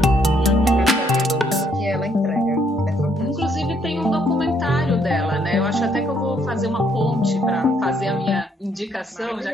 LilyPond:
<<
  \new Staff \with { instrumentName = "Synth bell" } { \time 4/4 \key g \minor \tempo 4 = 142 g''8 a''4 g''8 a''8 g''4. | g''8 a''4 g''8 a''8 bes''4. | g''8 a''4 g''8 a''8 f''4. | g''8 a''4 g''8 a''8 bes''4. |
g''8 a''4 g''8 a''8 g''4. | }
  \new Staff \with { instrumentName = "Analog synth pad" } { \time 4/4 \key g \minor << { <c' bes' ees''>1 | <g, bes' d''>1 | <f, a' c''>1 | <g, bes' d''>1 |
<c bes' ees''>1 | } \\ { g'1 | g1 | f1 | g1~ |
g1 | } >> }
  \new Staff \with { instrumentName = "Synth pluck" } { \clef bass \time 4/4 \key g \minor c8 ees8 g8 bes8 c'8 c8 ees8 g8 | g,8 d8 g8 bes8 d'8 g,8 d8 g8 | f,8 c8 f8 a8 c'8 f,8 c8 f8 | g,8 d8 g8 bes8 d'8 g,8 d8 g8 |
c8 ees8 g8 bes8 c'8 c8 ees8 g8 | }
  \new Staff \with { instrumentName = "808-style bass" } { \clef bass \time 4/4 \key g \minor c,2 r2 | r1 | r1 | r1 |
r1 | }
  \new DrumStaff \with { instrumentName = "Drums" } \drummode { \time 4/4 <hh bd>8 hh8 hh8 hh8 <hc hh>8 hh32 hh32 hh32 hh32 hh16 ss16 hho8 | r4 r4 r4 r4 | r4 r4 r4 r4 | r4 r4 r4 r4 |
r4 r4 r4 r4 | }
>>